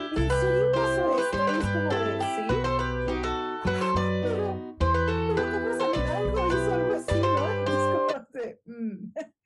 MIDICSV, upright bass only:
0, 0, Header, 1, 2, 480
1, 0, Start_track
1, 0, Key_signature, 1, "minor"
1, 0, Tempo, 578035
1, 142, Time_signature, 4, 2, 24, 8
1, 6765, End_track
2, 0, Start_track
2, 0, Title_t, "Upright bass"
2, 0, Program_c, 0, 32
2, 137, Note_on_c, 0, 36, 75
2, 815, Note_off_c, 0, 36, 0
2, 1104, Note_on_c, 0, 43, 71
2, 1190, Note_off_c, 0, 43, 0
2, 1351, Note_on_c, 0, 43, 74
2, 1856, Note_off_c, 0, 43, 0
2, 2073, Note_on_c, 0, 35, 78
2, 2745, Note_off_c, 0, 35, 0
2, 3034, Note_on_c, 0, 42, 73
2, 3117, Note_off_c, 0, 42, 0
2, 3273, Note_on_c, 0, 42, 77
2, 3776, Note_off_c, 0, 42, 0
2, 3989, Note_on_c, 0, 40, 87
2, 4660, Note_off_c, 0, 40, 0
2, 4950, Note_on_c, 0, 35, 75
2, 5033, Note_off_c, 0, 35, 0
2, 5189, Note_on_c, 0, 35, 74
2, 5690, Note_off_c, 0, 35, 0
2, 5901, Note_on_c, 0, 43, 80
2, 6569, Note_off_c, 0, 43, 0
2, 6765, End_track
0, 0, End_of_file